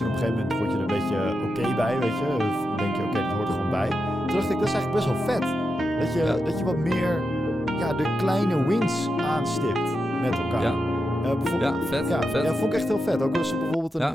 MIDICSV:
0, 0, Header, 1, 4, 480
1, 0, Start_track
1, 0, Tempo, 756620
1, 783, Time_signature, 6, 3, 24, 8
1, 8721, End_track
2, 0, Start_track
2, 0, Title_t, "Clean electric guitar"
2, 0, Program_c, 0, 27
2, 0, Note_on_c, 0, 72, 68
2, 320, Note_off_c, 0, 72, 0
2, 322, Note_on_c, 0, 70, 66
2, 537, Note_off_c, 0, 70, 0
2, 567, Note_on_c, 0, 68, 70
2, 1039, Note_off_c, 0, 68, 0
2, 1042, Note_on_c, 0, 67, 56
2, 1256, Note_off_c, 0, 67, 0
2, 1283, Note_on_c, 0, 65, 60
2, 1497, Note_off_c, 0, 65, 0
2, 1525, Note_on_c, 0, 67, 63
2, 1761, Note_off_c, 0, 67, 0
2, 1768, Note_on_c, 0, 65, 62
2, 1998, Note_off_c, 0, 65, 0
2, 2000, Note_on_c, 0, 67, 66
2, 2481, Note_off_c, 0, 67, 0
2, 2483, Note_on_c, 0, 68, 63
2, 2697, Note_off_c, 0, 68, 0
2, 2721, Note_on_c, 0, 68, 66
2, 2958, Note_off_c, 0, 68, 0
2, 2960, Note_on_c, 0, 67, 68
2, 3437, Note_off_c, 0, 67, 0
2, 3440, Note_on_c, 0, 65, 63
2, 3676, Note_on_c, 0, 63, 54
2, 3678, Note_off_c, 0, 65, 0
2, 4389, Note_on_c, 0, 72, 73
2, 4604, Note_off_c, 0, 63, 0
2, 4840, Note_off_c, 0, 72, 0
2, 4871, Note_on_c, 0, 70, 68
2, 5090, Note_off_c, 0, 70, 0
2, 5108, Note_on_c, 0, 68, 73
2, 5591, Note_off_c, 0, 68, 0
2, 5593, Note_on_c, 0, 65, 67
2, 5823, Note_off_c, 0, 65, 0
2, 5830, Note_on_c, 0, 65, 75
2, 6187, Note_off_c, 0, 65, 0
2, 6190, Note_on_c, 0, 68, 72
2, 6308, Note_off_c, 0, 68, 0
2, 6308, Note_on_c, 0, 67, 76
2, 6550, Note_off_c, 0, 67, 0
2, 6553, Note_on_c, 0, 65, 72
2, 7270, Note_off_c, 0, 65, 0
2, 7273, Note_on_c, 0, 70, 85
2, 7753, Note_off_c, 0, 70, 0
2, 7755, Note_on_c, 0, 75, 91
2, 8468, Note_off_c, 0, 75, 0
2, 8470, Note_on_c, 0, 72, 79
2, 8688, Note_off_c, 0, 72, 0
2, 8721, End_track
3, 0, Start_track
3, 0, Title_t, "Tonewheel organ"
3, 0, Program_c, 1, 16
3, 0, Note_on_c, 1, 48, 50
3, 0, Note_on_c, 1, 53, 45
3, 0, Note_on_c, 1, 63, 44
3, 0, Note_on_c, 1, 65, 57
3, 769, Note_off_c, 1, 65, 0
3, 780, Note_on_c, 1, 79, 55
3, 2198, Note_off_c, 1, 48, 0
3, 2207, Note_off_c, 1, 79, 0
3, 2218, Note_on_c, 1, 65, 57
3, 2220, Note_on_c, 1, 48, 52
3, 3638, Note_off_c, 1, 53, 0
3, 3646, Note_off_c, 1, 65, 0
3, 3647, Note_off_c, 1, 48, 0
3, 3664, Note_on_c, 1, 39, 50
3, 3664, Note_on_c, 1, 48, 45
3, 3667, Note_on_c, 1, 67, 56
3, 3669, Note_on_c, 1, 58, 44
3, 5077, Note_off_c, 1, 63, 0
3, 5088, Note_off_c, 1, 39, 0
3, 5088, Note_off_c, 1, 48, 0
3, 5090, Note_off_c, 1, 67, 0
3, 5091, Note_off_c, 1, 58, 0
3, 5105, Note_on_c, 1, 56, 50
3, 5105, Note_on_c, 1, 61, 48
3, 5106, Note_on_c, 1, 65, 61
3, 5107, Note_on_c, 1, 46, 53
3, 7955, Note_off_c, 1, 61, 0
3, 7956, Note_off_c, 1, 46, 0
3, 7977, Note_on_c, 1, 60, 51
3, 7982, Note_on_c, 1, 51, 57
3, 8721, Note_off_c, 1, 51, 0
3, 8721, Note_off_c, 1, 56, 0
3, 8721, Note_off_c, 1, 60, 0
3, 8721, Note_off_c, 1, 65, 0
3, 8721, End_track
4, 0, Start_track
4, 0, Title_t, "Upright piano"
4, 0, Program_c, 2, 0
4, 0, Control_c, 2, 64, 127
4, 0, Note_on_c, 2, 41, 48
4, 0, Note_on_c, 2, 48, 38
4, 0, Note_on_c, 2, 51, 41
4, 0, Note_on_c, 2, 56, 42
4, 0, Note_on_c, 2, 60, 42
4, 58, Note_off_c, 2, 48, 0
4, 58, Note_on_c, 2, 48, 49
4, 185, Note_on_c, 2, 65, 36
4, 292, Note_off_c, 2, 51, 0
4, 301, Note_on_c, 2, 51, 42
4, 406, Note_off_c, 2, 60, 0
4, 415, Note_on_c, 2, 60, 42
4, 528, Note_off_c, 2, 56, 0
4, 538, Note_on_c, 2, 56, 45
4, 647, Note_off_c, 2, 60, 0
4, 657, Note_on_c, 2, 60, 41
4, 756, Note_off_c, 2, 41, 0
4, 759, Note_off_c, 2, 48, 0
4, 766, Note_off_c, 2, 65, 0
4, 768, Note_off_c, 2, 51, 0
4, 773, Note_off_c, 2, 56, 0
4, 775, Note_on_c, 2, 44, 49
4, 776, Note_off_c, 2, 60, 0
4, 790, Control_c, 2, 64, 0
4, 894, Note_on_c, 2, 51, 37
4, 901, Control_c, 2, 64, 127
4, 1018, Note_on_c, 2, 55, 41
4, 1133, Note_on_c, 2, 63, 39
4, 1248, Note_on_c, 2, 60, 43
4, 1366, Note_off_c, 2, 63, 0
4, 1376, Note_on_c, 2, 63, 41
4, 1486, Note_off_c, 2, 51, 0
4, 1496, Note_on_c, 2, 51, 51
4, 1603, Note_off_c, 2, 63, 0
4, 1612, Note_on_c, 2, 63, 37
4, 1724, Note_off_c, 2, 55, 0
4, 1733, Note_on_c, 2, 55, 41
4, 1849, Note_off_c, 2, 63, 0
4, 1858, Note_on_c, 2, 63, 45
4, 1970, Note_off_c, 2, 60, 0
4, 1979, Note_on_c, 2, 60, 44
4, 2086, Note_off_c, 2, 63, 0
4, 2096, Note_on_c, 2, 63, 41
4, 2194, Note_off_c, 2, 44, 0
4, 2198, Note_off_c, 2, 51, 0
4, 2204, Note_off_c, 2, 55, 0
4, 2214, Note_off_c, 2, 60, 0
4, 2216, Note_off_c, 2, 63, 0
4, 2216, Note_on_c, 2, 41, 49
4, 2232, Control_c, 2, 64, 0
4, 2336, Note_on_c, 2, 48, 39
4, 2355, Control_c, 2, 64, 127
4, 2455, Note_on_c, 2, 56, 40
4, 2577, Note_on_c, 2, 63, 43
4, 2694, Note_on_c, 2, 60, 40
4, 2806, Note_off_c, 2, 63, 0
4, 2816, Note_on_c, 2, 63, 43
4, 2932, Note_off_c, 2, 48, 0
4, 2941, Note_on_c, 2, 48, 56
4, 3052, Note_off_c, 2, 63, 0
4, 3062, Note_on_c, 2, 63, 37
4, 3171, Note_off_c, 2, 56, 0
4, 3181, Note_on_c, 2, 56, 44
4, 3295, Note_off_c, 2, 63, 0
4, 3305, Note_on_c, 2, 63, 45
4, 3411, Note_off_c, 2, 60, 0
4, 3420, Note_on_c, 2, 60, 42
4, 3538, Note_off_c, 2, 63, 0
4, 3547, Note_on_c, 2, 63, 43
4, 3634, Note_off_c, 2, 41, 0
4, 3640, Note_off_c, 2, 48, 0
4, 3647, Note_off_c, 2, 56, 0
4, 3654, Note_off_c, 2, 60, 0
4, 3662, Note_off_c, 2, 63, 0
4, 3664, Note_on_c, 2, 39, 49
4, 3672, Control_c, 2, 64, 0
4, 3785, Note_on_c, 2, 46, 39
4, 3798, Control_c, 2, 64, 127
4, 3906, Note_on_c, 2, 51, 42
4, 4026, Note_on_c, 2, 58, 40
4, 4145, Note_on_c, 2, 55, 40
4, 4253, Note_off_c, 2, 58, 0
4, 4262, Note_on_c, 2, 58, 43
4, 4371, Note_off_c, 2, 46, 0
4, 4381, Note_on_c, 2, 46, 52
4, 4503, Note_on_c, 2, 60, 36
4, 4610, Note_off_c, 2, 51, 0
4, 4619, Note_on_c, 2, 51, 42
4, 4730, Note_off_c, 2, 58, 0
4, 4740, Note_on_c, 2, 58, 44
4, 4848, Note_off_c, 2, 55, 0
4, 4857, Note_on_c, 2, 55, 42
4, 4973, Note_off_c, 2, 58, 0
4, 4983, Note_on_c, 2, 58, 41
4, 5077, Note_off_c, 2, 39, 0
4, 5080, Note_off_c, 2, 46, 0
4, 5084, Note_off_c, 2, 60, 0
4, 5086, Note_off_c, 2, 51, 0
4, 5092, Note_off_c, 2, 55, 0
4, 5099, Note_off_c, 2, 58, 0
4, 5099, Note_on_c, 2, 46, 50
4, 5109, Control_c, 2, 64, 0
4, 5222, Note_on_c, 2, 61, 42
4, 5232, Control_c, 2, 64, 127
4, 5342, Note_on_c, 2, 53, 45
4, 5448, Note_off_c, 2, 61, 0
4, 5458, Note_on_c, 2, 61, 43
4, 5576, Note_off_c, 2, 46, 0
4, 5585, Note_on_c, 2, 46, 46
4, 5694, Note_off_c, 2, 61, 0
4, 5703, Note_on_c, 2, 61, 42
4, 5809, Note_off_c, 2, 53, 0
4, 5819, Note_on_c, 2, 53, 55
4, 5930, Note_off_c, 2, 61, 0
4, 5940, Note_on_c, 2, 61, 42
4, 6056, Note_off_c, 2, 53, 0
4, 6065, Note_on_c, 2, 53, 43
4, 6175, Note_off_c, 2, 61, 0
4, 6185, Note_on_c, 2, 61, 45
4, 6288, Note_off_c, 2, 46, 0
4, 6298, Note_on_c, 2, 46, 44
4, 6415, Note_off_c, 2, 61, 0
4, 6424, Note_on_c, 2, 61, 43
4, 6538, Note_on_c, 2, 41, 54
4, 6652, Note_off_c, 2, 61, 0
4, 6661, Note_on_c, 2, 61, 45
4, 6770, Note_off_c, 2, 53, 0
4, 6779, Note_on_c, 2, 53, 47
4, 6893, Note_off_c, 2, 61, 0
4, 6903, Note_on_c, 2, 61, 43
4, 7010, Note_off_c, 2, 46, 0
4, 7020, Note_on_c, 2, 46, 48
4, 7126, Note_off_c, 2, 61, 0
4, 7135, Note_on_c, 2, 61, 43
4, 7251, Note_off_c, 2, 53, 0
4, 7261, Note_on_c, 2, 53, 58
4, 7369, Note_off_c, 2, 61, 0
4, 7378, Note_on_c, 2, 61, 43
4, 7486, Note_off_c, 2, 53, 0
4, 7496, Note_on_c, 2, 53, 48
4, 7607, Note_off_c, 2, 61, 0
4, 7616, Note_on_c, 2, 61, 43
4, 7726, Note_off_c, 2, 46, 0
4, 7735, Note_on_c, 2, 46, 52
4, 7841, Note_off_c, 2, 61, 0
4, 7850, Note_on_c, 2, 61, 42
4, 7952, Note_off_c, 2, 41, 0
4, 7963, Note_off_c, 2, 53, 0
4, 7970, Note_off_c, 2, 46, 0
4, 7971, Note_off_c, 2, 61, 0
4, 7972, Note_on_c, 2, 44, 57
4, 7988, Control_c, 2, 64, 0
4, 8081, Control_c, 2, 64, 127
4, 8093, Note_on_c, 2, 60, 42
4, 8213, Note_on_c, 2, 63, 48
4, 8328, Note_off_c, 2, 60, 0
4, 8337, Note_on_c, 2, 60, 46
4, 8445, Note_off_c, 2, 63, 0
4, 8455, Note_on_c, 2, 63, 46
4, 8564, Note_off_c, 2, 60, 0
4, 8574, Note_on_c, 2, 60, 48
4, 8694, Note_on_c, 2, 51, 60
4, 8721, Note_off_c, 2, 44, 0
4, 8721, Note_off_c, 2, 51, 0
4, 8721, Note_off_c, 2, 60, 0
4, 8721, Note_off_c, 2, 63, 0
4, 8721, End_track
0, 0, End_of_file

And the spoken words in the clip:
En op een gegeven moment word je er een beetje oké bij, weet je. Of denk je, oké, dit hoort er gewoon bij. Toen dacht ik, dat is eigenlijk best wel vet. Dat je, Ja. dat je wat meer ja, de kleine wins aanstipt met elkaar. Ja. Eh, bijvoorbeeld, Ja, vet, ja, vet. ja, vond ik echt heel vet. Ook als ze bijvoorbeeld een, Ja.